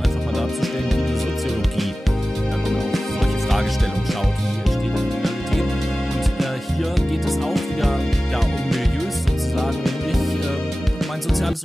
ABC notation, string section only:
X:1
M:4/4
L:1/8
Q:"Swing 16ths" 1/4=104
K:Cphr
V:1 name="String section"
[CBe]6- [CBe] [Ecg]- | [Ecg]8 | [Dcf]8 | [DBf]8 |
[CBe]6- [CBe] [B,Gd] |]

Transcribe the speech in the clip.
einfach mal darzustellen, wie die Soziologie dann auf solche Fragestellungen schaut, wie entsteht Kriminalität. Und äh, hier geht es auch wieder ja um Milieus sozusagen, nämlich ähm, mein soziales